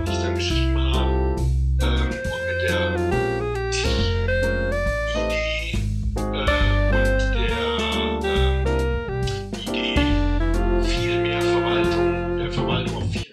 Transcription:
Already playing: F2
0.06 G3 C4 E4 F4 A4, closed hi-hat
0.35 open hi-hat
0.50 C2 E4, open hi-hat
0.93 G3 C4 E4 F4 G4 A4, closed hi-hat
1.37 C2, open hi-hat
1.80 A#3 C4 D#4 F#4 A#4 C5, closed hi-hat
1.95 snare
2.10 muted upright bass stroke, snare
2.24 F2, open hi-hat
2.68 F#3 C4 D#4 F4 A4, closed hi-hat
2.96 F4, open hi-hat
3.11 A#1 G#3 C4 C#4 F4 G4 A#4, open hi-hat
3.40 G#4
3.55 G4, closed hi-hat
3.84 G#3 C4 C#4 F4 A#4 C5, kick, crash
3.99 F1
4.28 C5
4.42 G#3 C4 C#4 F4 A#4, closed hi-hat
4.72 D5, open hi-hat
4.86 A1, open hi-hat
5.14 A3 C4 D#4 G4 B4 D#5
5.30 closed hi-hat
5.59 open hi-hat
5.73 G#1, snare, open hi-hat
6.03 kick
6.16 G#3 C4 D#4 F#4 G#4, closed hi-hat
6.47 D4 D5, kick, crash
6.61 G1
6.88 G3 A#3 C4 D4 F4 A4
6.93 C5
7.05 closed hi-hat
7.34 A#3 A#4
7.48 D2 A#3 A#4, open hi-hat
7.78 A3 A4, snare
7.91 G3 A#3 D4 F4 A4, closed hi-hat
8.21 G3 G4, open hi-hat
8.35 C2, open hi-hat
8.64 A#3 C4 D4 E4 G4 A#4, snare
8.79 closed hi-hat
8.94 E2
9.08 B1 G3 G4
9.22 G1, open hi-hat
9.53 snare
9.66 A#3 C4 D4 E4 G4, closed hi-hat
9.95 C2 D3 D4, kick, crash
10.09 F1
10.39 E3 E4
10.53 F3 A3 C4 E4 F4 G4, closed hi-hat
10.82 F3 F4, open hi-hat
10.97 A1, open hi-hat
11.41 closed hi-hat
11.70 A3 C4 E4 F4 A4
11.84 F1, open hi-hat
12.43 mid tom
12.57 A3 C4 E4 F4 G4, mid tom
12.71 A1, high tom
12.86 snare
13.01 floor tom
13.15 snare

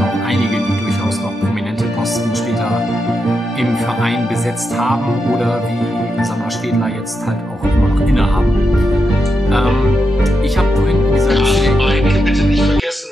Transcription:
Already playing: G3 A#3 D4 D5 G5
0.13 G2 A#3 D4
0.31 G2 G3 A#3 D6
0.68 G2 G3 D4
0.86 G2 G3 A#3
1.05 G2 A#3 G4
1.41 G2 G3 A#3
1.78 A#2 F3 A#3 D4 D5
1.97 A#2 A#3 D4
2.15 A#2 F3 F4
2.34 A#2 A#3
2.52 A#2 A#3 D4 F5
2.70 A#2 F3 A#4
2.88 A#2 A#3
3.07 A#2 A#3 F4
3.25 A#2 A#3 G5
3.61 A#2 F3 F4
3.80 A#2 A#3
3.97 A#2 A#3 A#4
4.34 A#2 A#3
4.71 A#2 F3 A#3 D4 D5 F5
4.89 A#2 A#3 D4
5.07 A#2 F3 F4
5.25 A#2 A#3
5.43 A#2 A#3 D4
5.62 A#2 F3 A#4
5.80 A#2 A#3
5.99 A#2 A#3 F4
6.17 A#2 A#3 A5 A6
6.54 A#2 F3 F4
6.71 A#2 A#3
6.90 A#2 A#3 A#4
7.26 A#2 A#3
7.63 G1 G2 G3 A#3 D4 A#4 D5, taiko, sub drop
7.82 G2 A#3 D4 A#4
7.99 G1 G2 D4 G4
8.17 G2 G3 D4 A#4
8.36 G1 G2 A#3 D4 F4 A#4
8.54 G2 D4 G4
8.73 G1 G2 G3 D4 A#4 F6, taiko
8.91 G2 D4 A#4
9.09 G1 G2 G3 D4 G4 A#4 D5
9.46 G1 G2 D4 G4 C5
9.64 G2 G3 D4 A#4
9.83 G1 G2 D4 G4 A#4
10.19 G1 G2 G3 D4 A4 A#4
10.55 G1 G2 G3 A#3 D4 G4 A#4 D5
10.74 G2 A#3 D4 A#4
10.92 G1 G2 D4 G4 C5
11.11 G2 G3 D4 A#4
11.29 G1 G2 A#3 D4 A#4 D5
11.47 G2 D4 G4
11.65 G1 G2 G3 D4 A#4 C5 D6
11.83 G2 D4 A#4
12.02 G1 G2 G3 D4 A#4
12.39 G1 G2 D4 G4 D5
12.58 G2 G3 D4 A#4
12.75 G1 D4 G4 A#4

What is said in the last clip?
auch einige, die durchaus noch prominente Posten später im Verein besetzt haben oder wie Sandra Schwedler jetzt halt auch immer noch innehaben. Ähm, ich habe vorhin in dieser Liste... Der Maike bitte nicht vergessen,